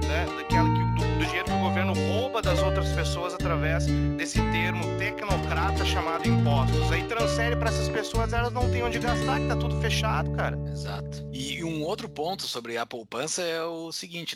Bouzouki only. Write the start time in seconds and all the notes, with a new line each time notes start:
Already playing: A4
0.27 G4
0.52 A#4
1.01 A4
1.24 F#4
1.50 G4
2.46 C5 D5
2.58 D5
4.38 A4
5.31 G4
5.37 G4
5.43 G4
5.50 G4
5.56 G4
5.63 G4
5.68 G4
5.76 G4
5.81 G4
5.88 G4
5.95 G4
6.00 G4
6.07 G4
6.14 G4
6.19 G4
6.25 G4
6.31 G4
6.38 G4
6.46 G4
6.51 G4
6.57 G4
6.62 G4
6.68 G4
6.75 G4
6.81 G4
6.88 G4
6.93 G4
7.00 G4
7.20 D5
9.07 D5